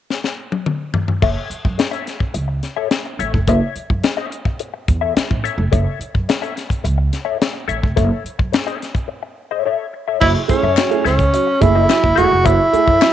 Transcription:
0.10 snare
0.24 snare
0.52 high tom
0.66 mid tom
0.94 floor tom
1.08 floor tom
1.22 upright bass F#1, clean electric guitar A4 C#5 E5, kick, crash
1.50 muted upright bass stroke, closed hi-hat
1.65 upright bass F#2, muted clean electric guitar stroke, kick
1.78 muted clean electric guitar stroke, snare, closed hi-hat
1.91 clean electric guitar A4 C#5 E5, closed hi-hat
2.06 muted clean electric guitar stroke, snare, closed hi-hat
2.19 muted clean electric guitar stroke, kick
2.34 upright bass C#2, muted clean electric guitar stroke, closed hi-hat
2.48 muted clean electric guitar stroke
2.63 snare, closed hi-hat
2.76 clean electric guitar A4 C#5 E5
2.91 muted clean electric guitar stroke, snare, closed hi-hat
3.06 muted clean electric guitar stroke
3.19 upright bass A1, clean electric guitar A4 C#5 E5, closed hi-hat
3.34 upright bass F1, muted clean electric guitar stroke, kick
3.47 upright bass F#1, clean electric guitar A4 C#5 E5, kick, closed hi-hat
3.76 muted upright bass stroke, closed hi-hat
3.90 upright bass F#2, muted clean electric guitar stroke, kick
4.03 muted clean electric guitar stroke, snare, closed hi-hat
4.17 clean electric guitar A4 C#5 E5
4.31 muted clean electric guitar stroke, closed hi-hat
4.45 muted clean electric guitar stroke, kick
4.59 muted clean electric guitar stroke, closed hi-hat
4.74 muted clean electric guitar stroke
4.88 upright bass E2, kick, closed hi-hat
5.01 clean electric guitar A4 C#5 E5
5.16 muted upright bass stroke, muted clean electric guitar stroke, snare, closed hi-hat
5.31 upright bass A1, muted clean electric guitar stroke, kick
5.44 clean electric guitar A4 C#5 E5, closed hi-hat
5.58 upright bass F1, muted clean electric guitar stroke
5.72 upright bass F#1, clean electric guitar A4 C#5 E5, kick, closed hi-hat
5.99 muted upright bass stroke, closed hi-hat
6.14 upright bass F#2, muted clean electric guitar stroke, kick
6.29 muted clean electric guitar stroke, snare, closed hi-hat
6.42 clean electric guitar A4 C#5 E5, closed hi-hat
6.56 muted clean electric guitar stroke, snare, closed hi-hat
6.69 muted clean electric guitar stroke, kick, closed hi-hat
6.84 upright bass C#2, muted clean electric guitar stroke, closed hi-hat
6.98 muted clean electric guitar stroke
7.13 snare, closed hi-hat
7.25 clean electric guitar A4 C#5 E5
7.39 muted clean electric guitar stroke, snare, closed hi-hat
7.54 muted clean electric guitar stroke
7.68 upright bass A1, clean electric guitar A4 C#5 E5, closed hi-hat
7.82 upright bass F1, muted clean electric guitar stroke, kick
7.96 upright bass F#1, clean electric guitar A4 C#5 E5, kick, closed hi-hat
8.24 muted upright bass stroke, closed hi-hat
8.39 upright bass F#2, muted clean electric guitar stroke, kick
8.52 muted clean electric guitar stroke, snare, closed hi-hat
8.67 clean electric guitar A4 C#5 E5, closed hi-hat
8.80 muted clean electric guitar stroke, snare, closed hi-hat
8.94 muted clean electric guitar stroke, kick, closed hi-hat
9.08 muted clean electric guitar stroke
9.23 muted clean electric guitar stroke
9.51 clean electric guitar A4 C#5 E5
9.65 clean electric guitar A4 C#5 E5
9.93 muted clean electric guitar stroke
10.08 clean electric guitar A4 C#5 E5
10.21 upright bass F#1, upright piano F#3, tenor saxophone E4, clean electric guitar A4 C#5 E5, kick, crash
10.35 upright piano E4 G#4
10.48 upright piano A3 E4 G#4, tenor saxophone C#4, muted clean electric guitar stroke, muted upright bass stroke, kick, closed hi-hat
10.63 upright bass F#2, clean electric guitar A4 C#5 E5
10.77 upright piano F#3, snare, clap, closed hi-hat
10.90 upright piano A3 E4 G#4, muted clean electric guitar stroke, closed hi-hat
11.04 upright bass C#2, tenor saxophone C#4, upright piano E4 G#4, clean electric guitar A4 C#5 E5, snare, closed hi-hat
11.19 muted clean electric guitar stroke, kick, closed hi-hat
11.33 upright piano F#3, muted clean electric guitar stroke, closed hi-hat
11.47 muted clean electric guitar stroke
11.61 upright bass F#1, upright piano A3 E4 G#4, tenor saxophone E4, kick, closed hi-hat
11.75 upright piano E4 G#4, clean electric guitar A4 C#5 E5
11.89 upright piano F#3, snare, clap, closed hi-hat
12.03 upright bass F#1, muted clean electric guitar stroke, kick
12.15 upright bass E1, upright piano A3 E4 G#4, tenor saxophone F#4, clean electric guitar A4 C#5 E5, closed hi-hat
12.30 upright bass F1, upright piano E4 G#4, muted clean electric guitar stroke
12.44 upright bass F#1, upright piano F#3, tenor saxophone E4, clean electric guitar A4 C#5 E5, kick, closed hi-hat
12.59 upright piano E4 G#4
12.72 upright piano A3 E4 G#4, muted clean electric guitar stroke, muted upright bass stroke, closed hi-hat
12.86 upright bass F#2, clean electric guitar A4 C#5 E5, kick
13.01 upright piano F#3, snare, clap, closed hi-hat

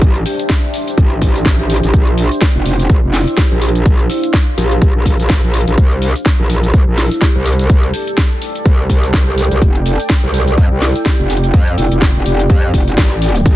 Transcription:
Already playing: analog synth pad A3 C4 E4, ambient pad D4 G4 C5 E5, downlifter
0.02 wobble bass A1, kick, closed hi-hat, shaker
0.15 closed hi-hat
0.26 vibraphone G4, open hi-hat, shaker
0.39 closed hi-hat, shaker
0.50 kick, snare, closed hi-hat, shaker
0.74 open hi-hat, shaker
0.88 closed hi-hat, shaker
0.98 wobble bass A1, kick, closed hi-hat, shaker
1.22 wobble bass A1, kick, open hi-hat, shaker
1.35 closed hi-hat, shaker
1.46 wobble bass A1, kick, snare, closed hi-hat, shaker
1.59 vibraphone G4
1.70 open hi-hat, shaker
1.76 closed hi-hat
1.83 wobble bass A1, closed hi-hat, shaker
1.94 wobble bass A#1, analog synth pad A#3 D4 F4, kick, closed hi-hat, shaker
2.07 closed hi-hat
2.18 open hi-hat, shaker
2.31 closed hi-hat, shaker
2.41 kick, snare, closed hi-hat, shaker
2.55 wobble bass F1
2.66 open hi-hat, shaker
2.79 closed hi-hat, shaker
2.90 wobble bass A#1, kick, closed hi-hat, shaker
3.03 wobble bass F1
3.13 vibraphone E4, snare, open hi-hat, shaker
3.27 vibraphone E4, closed hi-hat, shaker
3.37 vibraphone G4, kick, snare, closed hi-hat, shaker
3.51 wobble bass A#1, vibraphone G4
3.56 ambient pad F5
3.62 open hi-hat, shaker
3.68 closed hi-hat
3.75 closed hi-hat, shaker
3.86 wobble bass A#1, analog synth pad C5, kick, closed hi-hat, shaker
3.99 closed hi-hat
4.09 vibraphone E4, open hi-hat, shaker
4.23 closed hi-hat, shaker
4.34 kick, snare, closed hi-hat, shaker
4.58 wobble bass A#1, vibraphone G4, open hi-hat, shaker
4.71 closed hi-hat, shaker
4.82 kick, closed hi-hat, shaker
4.95 wobble bass A#1
5.06 kick, open hi-hat, shaker
5.19 wobble bass A#1, closed hi-hat, shaker
5.30 kick, snare, closed hi-hat, shaker
5.43 wobble bass A#1
5.54 open hi-hat, shaker
5.61 closed hi-hat
5.67 wobble bass A#1, closed hi-hat, shaker
5.78 wobble bass C2, analog synth pad G3 C4 E4, kick, closed hi-hat, shaker
5.92 closed hi-hat
6.02 ambient pad A4, open hi-hat, shaker
6.16 closed hi-hat, shaker
6.26 ambient pad D5, kick, snare, closed hi-hat, shaker
6.39 wobble bass A#1
6.50 open hi-hat, shaker
6.63 closed hi-hat, shaker
6.74 wobble bass C2, kick, closed hi-hat, shaker
6.88 wobble bass A#1
6.98 vibraphone E4, snare, open hi-hat, shaker
7.11 vibraphone E4, closed hi-hat, shaker
7.21 vibraphone G4, kick, snare, closed hi-hat, shaker
7.35 wobble bass C2, vibraphone G4
7.46 open hi-hat, shaker
7.51 ambient pad G5, closed hi-hat
7.59 closed hi-hat, shaker
7.70 wobble bass C2, kick, closed hi-hat, shaker
7.83 closed hi-hat
7.94 vibraphone G4, open hi-hat, shaker
8.07 closed hi-hat, shaker
8.18 kick, snare, closed hi-hat, shaker
8.42 open hi-hat, shaker
8.55 closed hi-hat, shaker
8.66 wobble bass C2, kick, closed hi-hat, shaker
8.90 wobble bass C2, kick, open hi-hat, shaker
9.03 closed hi-hat, shaker
9.14 wobble bass C2, kick, snare, closed hi-hat, shaker
9.27 vibraphone G4
9.38 open hi-hat, shaker
9.45 closed hi-hat
9.51 wobble bass C2, closed hi-hat, shaker
9.62 wobble bass F1, analog synth pad A3 C4 F4, kick, closed hi-hat, shaker
9.76 closed hi-hat
9.86 open hi-hat, shaker
9.99 closed hi-hat, shaker
10.10 kick, snare, closed hi-hat, shaker
10.23 wobble bass C2
10.34 open hi-hat, shaker
10.48 closed hi-hat, shaker
10.58 wobble bass F2, kick, closed hi-hat, shaker
10.71 wobble bass C2
10.82 vibraphone E4, snare, open hi-hat, shaker
10.95 vibraphone E4, closed hi-hat, shaker
11.05 vibraphone G4, kick, snare, closed hi-hat, shaker
11.19 wobble bass F1, vibraphone G4
11.30 open hi-hat, shaker
11.37 closed hi-hat
11.44 closed hi-hat, shaker
11.54 wobble bass F2, kick, closed hi-hat, shaker
11.68 closed hi-hat
11.78 wobble bass F1, vibraphone E4, open hi-hat, shaker
11.92 wobble bass F1, closed hi-hat, shaker
12.02 kick, snare, closed hi-hat, shaker
12.16 wobble bass F1
12.26 wobble bass F1, vibraphone G4, open hi-hat, shaker
12.40 closed hi-hat, shaker
12.50 wobble bass F2, kick, closed hi-hat, shaker
12.74 wobble bass F1, kick, open hi-hat, shaker
12.88 closed hi-hat, shaker
12.98 wobble bass A1, kick, snare, closed hi-hat, shaker
13.22 open hi-hat, shaker
13.29 closed hi-hat
13.36 closed hi-hat, shaker
13.46 wobble bass A1, ambient pad D4, kick, closed hi-hat, crash, shaker

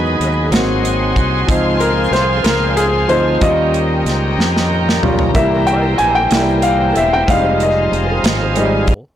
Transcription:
Already playing: fingered electric bass E2, tonewheel organ D#3 B3 D#4 G#4, grand piano F#3 G#3 D#4 G#4, string section B4 D#5 G#5 B5
0.20 fingered electric bass D#2, closed hi-hat
0.50 fingered electric bass G#1, grand piano F#3 A#3 C4, tonewheel organ F#3 A#3 D#4 G#4, string section F#5 G#5 C6, snare, closed hi-hat
0.58 tonewheel organ C4
0.85 closed hi-hat
1.16 fingered electric bass C2, kick, closed hi-hat
1.47 fingered electric bass C#2, grand piano F3 C4 D#4, tonewheel organ F3 C4 F4 G#4, string section C5 F5, kick, closed hi-hat
1.80 grand piano A#4, closed hi-hat
2.11 fingered electric bass C2, grand piano C5, snare, closed hi-hat
2.44 fingered electric bass C#2, grand piano A#4, snare, closed hi-hat
2.77 grand piano G#4, closed hi-hat
3.08 fingered electric bass D2, grand piano F3 C4 D#4 C5, closed hi-hat
3.40 fingered electric bass D#2, tonewheel organ D#3 A#3 C#4 F4, grand piano G3 C#4 F4 D#5, string section D#5 G5 A#5, kick, closed hi-hat
3.48 tonewheel organ G4
3.74 closed hi-hat
4.05 fingered electric bass C#2, snare, closed hi-hat
4.38 fingered electric bass F2, snare
4.56 snare
4.89 snare
5.02 fingered electric bass B1, grand piano G3 C#4 F4, floor tom
5.19 floor tom
5.34 fingered electric bass C2, tonewheel organ D#3 A#3 C4 G4, grand piano E3 G3 A#3 E5, string section C5 G5, kick, closed hi-hat
5.41 tonewheel organ E3
5.67 grand piano G5, closed hi-hat
5.98 fingered electric bass A#1, grand piano G#5, closed hi-hat
6.15 grand piano G5
6.31 fingered electric bass C2, grand piano G3 A#3 E4, snare, closed hi-hat
6.62 grand piano F5, closed hi-hat
6.96 fingered electric bass E1, grand piano E5, closed hi-hat
7.13 grand piano G5
7.27 fingered electric bass F1, tonewheel organ F3 C4 D#4 F4, grand piano G3 G#3 D#4 F5, string section D#5 F5 G#5, kick, closed hi-hat
7.60 grand piano D#5, closed hi-hat
7.92 fingered electric bass F1, closed hi-hat
8.24 fingered electric bass G#1, snare, closed hi-hat
8.56 grand piano G3 G#3 D#4, closed hi-hat
8.87 fingered electric bass A1, kick, closed hi-hat

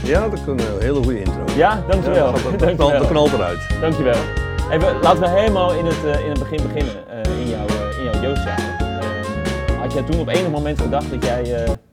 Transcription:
Already playing: fingered electric bass C2
0.04 snare
0.15 fingered electric bass C#2, upright piano G#3 C#4 F4 G#4, kick, closed hi-hat, tambourine
0.36 closed hi-hat, tambourine
0.48 fingered electric bass F2
0.59 fingered electric bass C#2, clean electric guitar F4 G#4 C#5, snare, clap, closed hi-hat, tambourine
0.81 fingered electric bass A#1, kick, closed hi-hat, tambourine
0.93 snare
1.03 horn section F3 A#3 C#4 A#4, kick, closed hi-hat
1.26 fingered electric bass C2, upright piano G#3 C#4 F4 G#4, kick, closed hi-hat, tambourine
1.47 fingered electric bass A#1, clean electric guitar F4 G#4 C#5, snare, clap, closed hi-hat, tambourine
1.70 fingered electric bass C2, closed hi-hat, tambourine
1.92 fingered electric bass C#2, upright piano G#3 C#4 F4 G#4, kick, closed hi-hat, tambourine
2.14 closed hi-hat, tambourine
2.26 fingered electric bass F2
2.36 fingered electric bass C#2, clean electric guitar F4 G#4 C#5, snare, clap, closed hi-hat, tambourine
2.59 fingered electric bass A#1, kick, closed hi-hat, tambourine
2.81 kick, closed hi-hat, tambourine
3.03 fingered electric bass C2, upright piano G#3 C#4 F4 G#4, kick, snare, closed hi-hat, tambourine
3.25 fingered electric bass F1, clean electric guitar F4 G#4 C#5, harmonica F5, snare, clap, closed hi-hat, tambourine
3.48 fingered electric bass F#1, harmonica D#5, open hi-hat, tambourine
3.70 fingered electric bass G#1, horn section D#3 G#3 C4 G#4, upright piano G#3 C4 D#4 G#4, kick, closed hi-hat, tambourine
3.92 harmonica C#5, closed hi-hat, tambourine
4.03 fingered electric bass C2
4.14 fingered electric bass G#1, clean electric guitar D#4 G#4 C5, harmonica D#4 F#4 A#4, snare, clap, closed hi-hat, tambourine
4.36 fingered electric bass F1, kick, closed hi-hat, tambourine
4.58 harmonica C5, kick, closed hi-hat, tambourine
4.80 fingered electric bass F#1, upright piano G#3 A#3 D#4 G#4, kick, closed hi-hat, tambourine
4.86 upright piano C4
5.02 fingered electric bass F1, clean electric guitar D#4 G#4 C5, snare, clap, closed hi-hat, tambourine
5.25 fingered electric bass F#1, closed hi-hat, tambourine
5.47 fingered electric bass G#1, upright piano G#3 C4 D#4 G#4, kick, closed hi-hat, tambourine
5.69 closed hi-hat, tambourine
5.81 fingered electric bass C2
5.91 fingered electric bass D#2, clean electric guitar D#4 G#4 C5, snare, clap, closed hi-hat, tambourine
6.14 fingered electric bass G#2, kick, closed hi-hat, tambourine
6.36 kick, closed hi-hat, tambourine
6.58 fingered electric bass A#2, upright piano G#3 C4 D#4 G#4, kick, snare, closed hi-hat, tambourine
6.80 kick, crash
7.25 fingered electric bass D#2, upright piano F#3 A#3 D#4 F#4, kick, crash, tambourine
7.46 closed hi-hat, tambourine
7.58 fingered electric bass C#2
7.69 fingered electric bass C#2, clean electric guitar F#4 A#4 D#5, harmonica C#5, snare, clap, closed hi-hat, tambourine
7.81 harmonica D#5
7.92 closed hi-hat
8.03 fingered electric bass D#2
8.14 fingered electric bass F2, upright piano G#3 C#4 F4 G#4, harmonica F5, kick, closed hi-hat, tambourine
8.36 fingered electric bass F2, kick, closed hi-hat, tambourine
8.46 harmonica D#5 F5 G#5
8.58 clean electric guitar F4 G#4 C#5, snare, clap, closed hi-hat, tambourine
8.80 fingered electric bass F#2, upright piano A3 C#4 F#4 A4, harmonica F5, kick, closed hi-hat, tambourine
9.01 harmonica G#4 C5 D#5, closed hi-hat, tambourine
9.23 harmonica C#5, snare, closed hi-hat, tambourine
9.35 fingered electric bass D#2
9.46 fingered electric bass C#2, clean electric guitar F#4 A4 C#5, snare, clap, closed hi-hat, tambourine
9.68 fingered electric bass A#1, upright piano A#3 C#4 F4 G#4, kick, closed hi-hat
9.90 closed hi-hat, tambourine
10.12 fingered electric bass A#2, kick, snare, closed hi-hat, tambourine
10.34 clean electric guitar F4 G#4 C#5, snare, clap, closed hi-hat, tambourine
10.56 fingered electric bass C#2, open hi-hat, tambourine
10.78 fingered electric bass D#2, upright piano A#3 D#4 F#4 A#4, kick, closed hi-hat, tambourine
11.01 snare, closed hi-hat, tambourine
11.12 fingered electric bass C#2
11.23 fingered electric bass C#2, clean electric guitar F#4 A#4 D#5, snare, clap, closed hi-hat, tambourine
11.45 closed hi-hat, tambourine
11.56 fingered electric bass D#2, snare
11.67 fingered electric bass F2, upright piano G#3 C#4 F4 G#4, kick, closed hi-hat, tambourine

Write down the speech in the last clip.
Ja, dat is een hele goede intro. Ja, dankjewel. Ja, dat, dat, dat, knalt, dat knalt eruit. Dankjewel. Even, laten we helemaal in het, uh, in het begin beginnen, uh, in, jouw, in jouw jeugdjaren. Um, had jij toen op enig moment gedacht dat jij